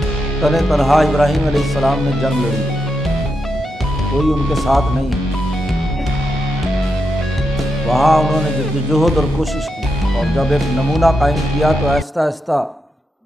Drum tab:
CC |x---------------|----------------|x---------------|----------------|
HH |----o---o---o---|o---o---o---o---|----o---o---o---|o---o---o-------|
SD |--------o----o--|--------o-------|--------o-------|--------o---o---|
T2 |----------------|----------------|----------------|--------------o-|
FT |----------------|----------------|----------------|---------------o|
BD |o--o---o--------|o---oo---o-o--o-|o--o---o--------|o---oo----o-----|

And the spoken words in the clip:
تن تنہا ابراہیم علیہ السلام نے جنگ لڑی۔ کوئی ان کے ساتھ نہیں ہے۔ وہاں انہوں نے جد وجہد اور کوشش کی اور جب ایک نمونہ قائم کیا تو آہستہ آہستہ